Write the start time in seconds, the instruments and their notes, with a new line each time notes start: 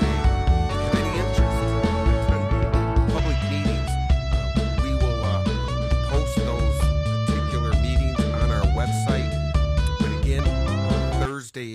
Already playing: tonewheel organ A4 D5 F#5 D6, lead electric guitar E5
0.01 fingered electric bass C#2, steel-string acoustic guitar F#3 A3 D4 F#4 A4, snare, open hi-hat, tambourine
0.24 fingered electric bass F#1, clean electric guitar A3, steel-string acoustic guitar F#4 A4, lead electric guitar F#5, kick, open hi-hat, tambourine
0.28 steel-string acoustic guitar D4
0.35 tambourine
0.47 fingered electric bass E2, steel-string acoustic guitar A3 D4 F#4 A4, kick, open hi-hat, tambourine
0.69 fingered electric bass F#1, clean electric guitar A3, steel-string acoustic guitar F#4 A4, lead electric guitar D5, open hi-hat, tambourine
0.73 steel-string acoustic guitar D4
0.82 snare, tambourine
0.92 fingered electric bass F#1, steel-string acoustic guitar F#3 A3 D4 F#4 A4, snare, open hi-hat, tambourine
1.14 fingered electric bass G#1, steel-string acoustic guitar D4 F#4 A4, lead electric guitar C#5, open hi-hat, tambourine
1.28 tambourine
1.37 fingered electric bass A1, steel-string acoustic guitar A2 E3 A3 C#4 E4 A4, tonewheel organ C#5 E5 C#6, kick, open hi-hat, tambourine
1.61 fingered electric bass A1, steel-string acoustic guitar A3 C#4 E4 A4, open hi-hat
1.73 tambourine
1.83 fingered electric bass E1, steel-string acoustic guitar A2 E3 A3 C#4 E4 A4, snare, open hi-hat, tambourine
1.96 tambourine
2.05 fingered electric bass A1, steel-string acoustic guitar A3 C#4 E4 A4, kick, open hi-hat, tambourine
2.27 fingered electric bass G2, steel-string acoustic guitar A3 C#4 E4 A4, kick, tambourine
2.41 tambourine
2.51 fingered electric bass A1, steel-string acoustic guitar A3 C#4 E4 A4, kick, tambourine
2.63 kick, tambourine
2.73 fingered electric bass A1, steel-string acoustic guitar A2 E3 A3 C#4 E4 A4, kick, tambourine
2.95 fingered electric bass A1, steel-string acoustic guitar A3 C#4 E4 A4, kick, tambourine
3.08 snare, tambourine
3.19 fingered electric bass C2, lead electric guitar E5, kick, crash
3.42 fingered electric bass G2, lead electric guitar E5, snare, closed hi-hat
3.65 fingered electric bass C2, snare, closed hi-hat
3.87 fingered electric bass C2, lead electric guitar F#5, closed hi-hat
4.09 fingered electric bass C2, lead electric guitar E5, kick, closed hi-hat
4.33 lead electric guitar E5, kick, snare, closed hi-hat
4.54 fingered electric bass C2, lead electric guitar E5, snare, closed hi-hat
4.78 fingered electric bass C2, lead electric guitar D5, kick, closed hi-hat
5.00 fingered electric bass B1, kick, closed hi-hat
5.23 fingered electric bass F#2, lead electric guitar D5, snare, closed hi-hat
5.46 fingered electric bass B1, lead electric guitar B4, snare, closed hi-hat
5.68 fingered electric bass B1, lead electric guitar D5, closed hi-hat
5.80 snare
5.90 fingered electric bass B1, kick, closed hi-hat
6.09 lead electric guitar B4
6.13 lead electric guitar C#5, kick, closed hi-hat
6.36 fingered electric bass B1, snare, closed hi-hat
6.59 fingered electric bass C#2, kick, closed hi-hat
6.81 fingered electric bass D2, lead electric guitar D5, kick, closed hi-hat
7.05 fingered electric bass A2, closed hi-hat
7.28 fingered electric bass D2, snare, closed hi-hat
7.50 fingered electric bass D2, closed hi-hat
7.72 fingered electric bass D2, lead electric guitar E5, kick, closed hi-hat
7.96 kick, closed hi-hat
8.16 fingered electric bass D2, lead electric guitar D5, snare, closed hi-hat
8.41 fingered electric bass D2, kick, closed hi-hat
8.62 fingered electric bass D2, lead electric guitar F#5, kick, closed hi-hat
8.86 fingered electric bass A2, snare, closed hi-hat
9.08 fingered electric bass D2, lead electric guitar E5, snare, closed hi-hat
9.31 fingered electric bass D2, closed hi-hat
9.54 fingered electric bass D2, lead electric guitar D5, kick, closed hi-hat
9.77 lead electric guitar B4, kick, snare, closed hi-hat
10.00 fingered electric bass D2, snare, closed hi-hat
10.22 fingered electric bass D2, kick, closed hi-hat
10.39 lead electric guitar D5
10.44 fingered electric bass C2, steel-string acoustic guitar C3 E3 G3 C4 E4 C5, tonewheel organ G4 C5 E5 C6, lead electric guitar E5, kick, closed hi-hat
10.67 fingered electric bass G2, clean electric guitar E3, steel-string acoustic guitar G3 C4 E4 C5, lead electric guitar E5, closed hi-hat
10.90 fingered electric bass C2, steel-string acoustic guitar G3 C4 E4 C5, snare, closed hi-hat
11.12 fingered electric bass C2, clean electric guitar E3, steel-string acoustic guitar G3 C4 E4 C5, lead electric guitar F#5, closed hi-hat